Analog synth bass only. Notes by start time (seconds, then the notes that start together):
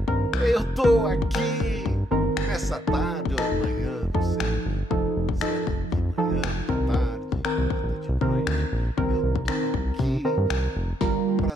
0.08 G2
0.33 C2
0.58 F1
0.84 G1
1.09 G1
1.60 G1
1.86 G2
2.11 G1
2.37 G1
2.62 G1
2.88 F1
3.25 F1
3.51 F1
3.76 G1
4.02 F1
4.15 F2
4.40 A1
4.65 G1
4.91 F1
5.16 F1
5.67 F1
5.92 F2
6.31 F1
6.43 F1
6.69 C2
7.32 C2
7.58 C2
7.83 A#1
8.09 C2
8.21 C3
8.47 D2
8.72 A#1
8.98 C2
9.23 C2
9.74 C2
9.99 C3
10.37 G2
10.50 C2
10.75 F1
11.01 G1
11.39 G1